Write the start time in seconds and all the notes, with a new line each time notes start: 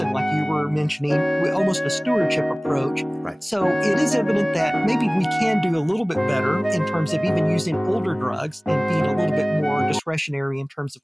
Already playing: G#2 G#3 C4 F#4
0.03 G#5
0.15 F#5
1.09 D#3 A#3 C#4 F#4 C#5
1.58 D#5
1.74 C#5
2.06 D#5
2.20 D#3 A#3 C#4 F#4
2.64 D#3 A#3 C#4 F#4
3.61 D#3 A#3 C#4 F#4 C#5
3.93 D#3 A#3 C#4 F#4
4.11 D#5
4.25 C#5
4.58 F#5
4.73 D#3 A#3 C#4 F#4
4.88 A#5
5.06 G#5
5.22 F#5
6.15 G#2 G#3 C4 F#4 C5
6.63 D#5
6.79 C5
7.08 D#5
7.26 G#2 G#3 C4 F#4
7.72 G#2 G#3 C4 F#4
8.66 G#2 G#3 C4 F#4 C5
8.99 G#2 G#3 C4 F#4
9.16 D#5
9.31 D#5
9.62 F#5
9.78 G#2 G#3 C4 F#4
9.94 A#5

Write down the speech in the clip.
And like you were mentioning, almost a stewardship approach. Right. So it is evident that maybe we can do a little bit better in terms of even using older drugs and being a little bit more discretionary in terms of